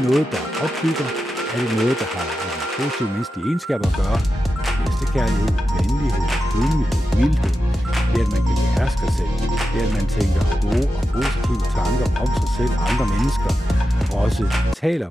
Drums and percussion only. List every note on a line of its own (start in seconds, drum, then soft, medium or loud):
0.04 closed hi-hat soft
0.09 closed hi-hat medium
0.14 clap medium
0.14 closed hi-hat medium
0.34 clap medium
0.34 open hi-hat medium
0.55 clap medium
0.55 closed hi-hat medium
0.65 clap medium
0.65 high woodblock medium
0.75 clap loud
0.75 closed hi-hat medium
0.86 clap medium
0.86 closed hi-hat soft
0.91 closed hi-hat medium
0.96 clap medium
0.96 closed hi-hat medium
1.06 clap medium
1.16 clap loud
1.16 closed hi-hat medium
1.27 clap medium
1.37 clap loud
1.37 closed hi-hat medium
1.48 clap medium
1.57 clap loud
1.57 closed hi-hat medium
1.68 clap medium
1.68 closed hi-hat medium
1.73 closed hi-hat medium
1.78 clap loud
1.78 closed hi-hat medium
1.89 clap medium
1.99 clap loud
1.99 open hi-hat loud
2.09 clap medium
2.19 clap loud
2.19 closed hi-hat medium
2.30 clap medium
2.30 high woodblock medium
2.40 clap loud
2.40 closed hi-hat medium
2.50 clap medium
2.50 closed hi-hat medium
2.55 closed hi-hat medium
2.60 clap loud
2.60 closed hi-hat medium
2.71 clap medium
2.81 clap loud
2.81 closed hi-hat medium
2.91 clap medium
3.84 kick loud
3.84 closed hi-hat medium
3.84 crash loud
3.94 high woodblock medium
4.04 closed hi-hat medium
4.15 kick loud
4.15 clap soft
4.15 closed hi-hat soft
4.20 closed hi-hat medium
4.25 closed hi-hat medium
4.45 kick medium
4.45 closed hi-hat medium
4.66 clap loud
4.66 closed hi-hat medium
4.86 kick loud
4.86 closed hi-hat medium
4.97 closed hi-hat medium
5.02 closed hi-hat medium
5.07 closed hi-hat medium
5.27 open hi-hat medium
5.48 kick loud
5.48 closed hi-hat medium
5.58 high woodblock medium
5.68 closed hi-hat medium
5.79 kick loud
5.79 closed hi-hat soft
5.84 closed hi-hat medium
5.89 closed hi-hat medium
6.10 closed hi-hat medium
6.30 clap loud
6.30 closed hi-hat medium
6.51 closed hi-hat medium
6.61 clap soft
6.61 closed hi-hat soft
6.66 closed hi-hat medium
6.71 closed hi-hat medium
6.92 kick loud
6.92 open hi-hat medium
7.12 kick loud
7.12 closed hi-hat medium
7.23 high woodblock medium
7.33 closed hi-hat medium
7.43 kick loud
7.43 clap soft
7.43 closed hi-hat soft
7.49 closed hi-hat medium
7.54 closed hi-hat medium
7.74 kick medium
7.74 closed hi-hat medium
7.95 clap loud
7.95 closed hi-hat medium
8.15 kick loud
8.15 closed hi-hat medium
8.26 closed hi-hat soft
8.31 closed hi-hat medium
8.36 closed hi-hat medium
8.56 open hi-hat medium
8.77 kick loud
8.77 closed hi-hat medium
8.87 high woodblock medium
8.97 closed hi-hat medium
9.08 kick loud
9.08 closed hi-hat soft
9.13 closed hi-hat medium
9.18 closed hi-hat medium
9.38 closed hi-hat medium
9.59 clap loud
9.59 closed hi-hat medium
9.80 closed hi-hat medium
9.90 clap soft
9.90 closed hi-hat soft
9.95 closed hi-hat medium
10.00 closed hi-hat medium
10.20 kick loud
10.20 open hi-hat medium
10.41 kick loud
10.41 closed hi-hat medium
10.52 high woodblock medium
10.62 closed hi-hat medium
10.72 kick loud
10.72 clap soft
10.72 closed hi-hat soft
10.77 closed hi-hat medium
10.82 closed hi-hat medium
11.03 kick medium
11.03 closed hi-hat medium
11.23 clap loud
11.23 closed hi-hat medium
11.44 kick loud
11.44 closed hi-hat medium
11.55 closed hi-hat soft
11.60 closed hi-hat medium
11.65 closed hi-hat medium
11.85 open hi-hat medium
12.06 kick loud
12.06 closed hi-hat medium
12.16 high woodblock medium
12.26 closed hi-hat medium
12.37 kick loud
12.37 closed hi-hat soft
12.42 closed hi-hat medium
12.47 closed hi-hat medium
12.67 closed hi-hat medium
12.88 clap loud
12.88 closed hi-hat medium
13.08 closed hi-hat medium
13.19 clap soft
13.19 closed hi-hat medium
13.24 closed hi-hat medium
13.29 closed hi-hat medium
13.49 kick loud
13.49 open hi-hat loud
13.70 kick loud
13.70 closed hi-hat medium
13.80 high woodblock medium
13.91 closed hi-hat medium
14.01 kick loud
14.01 clap soft
14.01 closed hi-hat soft
14.06 closed hi-hat medium
14.11 closed hi-hat medium
14.32 kick medium
14.32 closed hi-hat medium
14.52 clap loud
14.52 closed hi-hat medium